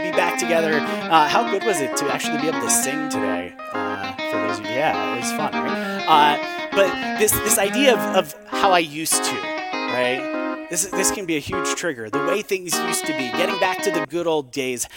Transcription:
Already playing: D#4
0.13 C4 D#4 G#4
0.42 A#3
0.57 G#3
0.72 A#3 D#4 G4
0.86 G#3
1.01 G3
1.16 F4
1.32 A#3 D#4 F4
1.47 D#4
1.61 F4
1.76 D#4
1.92 C#4 F4 G#4
2.09 C4
2.24 A#3
2.39 C4
2.52 C#4 F4 A#4
2.67 A#3
2.83 C4
3.13 C4 D#4 G#4
3.59 D#5
3.74 C4 D#4 G#4 F5
3.89 G5
4.04 C4
4.19 D#4
4.34 C4 D#4 F4
4.49 F4
4.64 D#4
4.93 C4 D#4 G#4
5.22 A#3
5.39 G#3
5.53 A#3 D#4 G4
5.68 G#3
5.83 G3
5.99 F4
6.13 A#3 D#4 G4
6.29 D#4
6.43 F4
6.58 D#4
6.72 C#4 F4 G#4
6.87 C4
7.02 A#3
7.16 C4
7.32 C#4 F4 G#4
7.48 A#3
7.64 G#3
7.93 C4 D#4 G#4
8.52 C4 D#4 G4
9.12 C4 D#4 F#4 G#4
9.27 G#4
9.43 D#4
9.58 F#4
9.73 C4 D#4 G#4 A#4
9.88 B4
10.04 F#4
10.18 D#4
10.34 C4 D#4 F4
10.93 C4 D#4 G#4
11.52 C#4 F4 G#4
12.13 C#4 F4 G#4
12.72 A#3 D#4 F#4 G4
12.88 F#4
13.04 D#4
13.19 F#4
13.33 A#3 D#4 F#4 G4
13.50 B4
13.64 F#4
13.79 D#4
13.93 C4 D#4 G#4

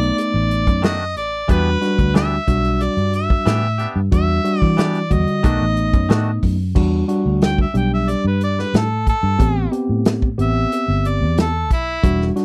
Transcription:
Already playing: B1 A3 B3 D#4 D5
0.02 closed hi-hat
0.18 D5, closed hi-hat
0.34 A1
0.51 closed hi-hat
0.67 F#2, kick, closed hi-hat
0.82 D#3 A3 D4 F#4 D#5, snare, closed hi-hat
1.16 A1 D5, closed hi-hat
1.48 E2 E3 G3 B3 D4 F#4 G4 B4, kick, closed hi-hat
1.81 G3 D4 F#4, snare, closed hi-hat
1.99 D2, kick, closed hi-hat
2.14 E3 B3 D4 G4 E5, snare, closed hi-hat
2.48 B1 G3 D4 F#4, kick, closed hi-hat
2.65 closed hi-hat
2.81 D5, closed hi-hat
2.97 G2, closed hi-hat
3.13 E5, closed hi-hat
3.30 kick
3.46 A2 E3 B3 D4 G4, snare, closed hi-hat
3.78 B3 D4 G4, closed hi-hat
3.96 G2
4.12 E2 G3 D4 F#4 E5, kick, closed hi-hat
4.44 G3 D4 F#4, closed hi-hat
4.60 E3 D5, kick
4.77 E3 B3 D4 G4 D5, snare, closed hi-hat
4.95 closed hi-hat
5.10 E2 D3 G3 F#4 D#5, kick, closed hi-hat
5.27 closed hi-hat
5.43 B1 D#3 A3 B3 D4 D#4 F#4, kick, closed hi-hat
5.61 A1
5.77 closed hi-hat
5.93 F#2, kick, closed hi-hat
6.09 A2 D#3 A3 D4 F#4, snare, closed hi-hat
6.43 F#2, kick, open hi-hat
6.75 E2 G3 D4 F#4, kick, crash
7.08 G3 D4 F#4, closed hi-hat
7.26 D2
7.42 G5, snare, closed hi-hat
7.58 E5, kick
7.74 B1 G3 D4 G4 G5, closed hi-hat
7.94 E5
8.08 D5, closed hi-hat
8.25 G2 B4
8.41 D5, closed hi-hat
8.59 B4, snare
8.74 A2 A4, snare, closed hi-hat
9.07 A4, kick, closed hi-hat
9.23 G2
9.39 A1 B3 C4 G4, kick, closed hi-hat
9.71 B3 C4 G4, closed hi-hat
9.89 A2
10.05 snare, closed hi-hat
10.22 kick
10.38 A1 B3 C4 G4 E5, closed hi-hat
10.72 closed hi-hat
10.88 G1
11.05 D5, closed hi-hat
11.21 E2
11.38 A4, snare, closed hi-hat
11.71 B1 E4, kick, closed hi-hat
12.03 E1 G3 D4 F#4, kick, closed hi-hat
12.21 snare
12.36 G3 D4 F#4, snare, closed hi-hat

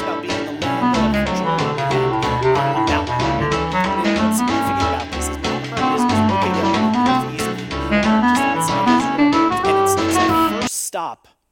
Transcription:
Already playing: A2 E3 G3 C#4 E4 A4
0.28 A1 E3 G3 C#4 E4 A4, kick, hi-hat pedal, ride
0.61 B1 E3 G3 C#4 E4 A4, kick, ride
0.81 B3
0.93 C#2 E3 G3 A3 C#4 E4 A4, kick, hi-hat pedal, ride
1.12 G#3, ride
1.25 D2 D3 F#3 A3 C4 F#4 A4, kick, ride
1.44 E3
1.57 B1 D3 A3 C4 F#4 A4, kick, hi-hat pedal, ride
1.77 C#3, ride
1.89 C2 C3 D3 A3 C4 F#4 A4, kick, ride
2.10 A2
2.22 D2 B2 D3 A3 C4 F#4 A4, kick, hi-hat pedal, ride
2.42 C3, ride
2.54 A2 C#3 E3 G3 C#4 E4 A4, kick, ride
2.73 A2
2.87 E2 G2 E3 G3 C#4 E4 A4, kick, hi-hat pedal, ride
3.07 B2, ride
3.19 C#2 C#3 E3 G3 C#4 E4 A4, kick, snare, ride
3.39 D3, kick
3.50 D2 E3 G3 C#4 E4 A4, kick, hi-hat pedal, ride
3.71 F#3, ride
3.83 E2 E3 G3 C#4 E4 A4, kick, ride
4.03 G#3, snare
4.15 F#2 E3 G3 C#4 E4 A4, kick, hi-hat pedal, ride
4.19 A3
4.38 B3
4.47 G2 E3 G3 C#4 E4 A4, kick, snare, ride
4.67 kick
4.80 E2 E3 G3 C#4 E4 A4, kick, hi-hat pedal, ride
5.00 ride
5.11 D2 D3 A3 C4 F#4 A4, kick, ride
5.43 C2 D3 A3 C4 F#4 A4, kick, hi-hat pedal, ride
5.64 ride
5.76 A1 D3 A3 C4 F#4 A4, kick, ride
5.98 B3
6.08 G1 D3 A3 C4 F#4 A4, kick, hi-hat pedal, ride
6.12 A3
6.29 G3, ride
6.41 F#1 D3 F#3 A3 C4 F#4 A4, kick, ride
6.52 snare
6.62 G3, snare
6.73 A1 D3 A3 C4 F#4 A4, kick, hi-hat pedal, ride
6.93 B3, ride
7.05 C2 D3 A3 C4 F#4 A4, kick, ride
7.38 B1 D3 A3 C4 F#4 A4, kick, hi-hat pedal, ride
7.58 ride
7.70 C#2 E3 G3 C#4 E4 A4, kick, ride
7.91 G#3
8.03 E2 E3 G3 A3 C#4 E4 A4, kick, hi-hat pedal, ride
8.22 B3
8.35 A2 E3 G3 C#4 E4 A4, kick, ride
8.55 E3
8.67 B2 E3 G3 C#4 E4 A4, kick, hi-hat pedal, ride
8.86 B3, snare, ride
9.00 C#3 E3 G3 C#4 E4 A4, kick, ride
9.18 D4
9.32 A2 E3 G3 C#4 E4 A4, kick, snare, hi-hat pedal, ride
9.50 F#4, kick, ride
9.63 G2 E3 G3 C#4 E4 G4 A4, kick, ride
9.96 F#2 E3 G3 C#4 E4 A4, snare, hi-hat pedal
10.07 snare
10.15 F#4, snare
10.29 E2 E3 B3 D4 E4 G#4, kick, crash
10.48 G#3, muted upright bass stroke
10.61 C#2 E3 B3 D4 G#4, kick, hi-hat pedal, ride

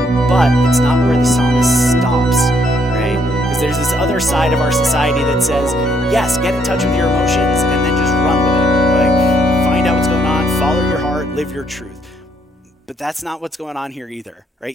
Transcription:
0.04 B1 B2
0.16 B3
0.29 B4
0.41 G5
0.54 B4
0.65 E5
0.77 B4
0.90 E4
1.01 G3
1.15 B3
1.26 B4
1.38 G5
1.50 B4
1.62 E5
1.75 B4
1.88 E4
2.00 B1 B2
2.12 B3
2.25 B4
2.38 G5
2.51 B4
2.64 E5
2.77 B4
2.91 E4
3.03 G3
3.16 B3
3.30 B4
3.44 G5
3.57 B4
3.71 E5
3.84 B4
3.98 E4
4.12 B1 B2
4.28 C#4
4.42 A#4
4.56 F#5
4.71 C#5
4.86 E5
5.02 C#5
5.18 A#4
5.35 B1 B2
5.51 C#4
5.68 A#4
5.85 F#5
6.02 C#5
6.21 E5
6.40 C#5
6.60 A#4
6.78 B1 F#2 F#3 B3 D4 F#4

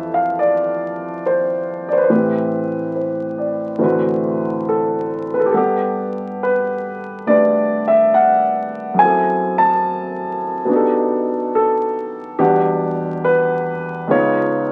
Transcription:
Already playing: F2 E3 F3 G4 A4 E5
0.14 F5
0.39 D5
1.26 C5
1.89 D5
1.93 C5
1.98 B4
2.04 C5
2.10 A2 E3 C4 G4 B4
2.96 C5
3.38 D5
3.78 D2 A2 E3 C4 F#4
3.83 B4
4.69 A4
5.34 B4
5.40 A4
5.46 G4
5.51 G2 G3 B3 A4 F#5
5.55 G4 A4
6.43 B4
7.26 A3 D4 G4 B4 D5
7.88 E5
8.14 F#5
8.94 F#2 F#3
8.99 C4 G#5
9.03 E4 A4
9.58 A5
10.65 B2 B3
10.70 D4 D#4
10.74 G4 A4
11.55 A4
12.39 E2 B2 G3 D4 G4 F#5
13.24 B4
14.07 C#2 C#3 B3 D#4 C#5
14.12 F4

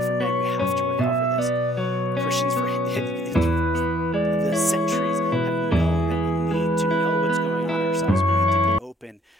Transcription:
Already playing: B2 F#3 B3 D5
0.20 B3 C#5
0.59 F#2 C#4 C#5
0.99 B2 E5
1.38 B3 D5
1.73 D5
1.77 F#3 C#5
2.17 C#4 C#5
2.57 B3
2.96 B2 C#4
3.35 E2 E3 E4 B4
3.75 B3
4.14 G#3 D5
4.52 E4 C#5
4.92 B3
5.32 B2 E4 B4
5.71 E2 E3 E4 G#4
6.11 B3
6.51 G#3 B4
6.91 E4
7.30 B3
7.69 E4 B4
8.08 F#2 C#5
8.29 E3
8.48 E4
8.68 A3

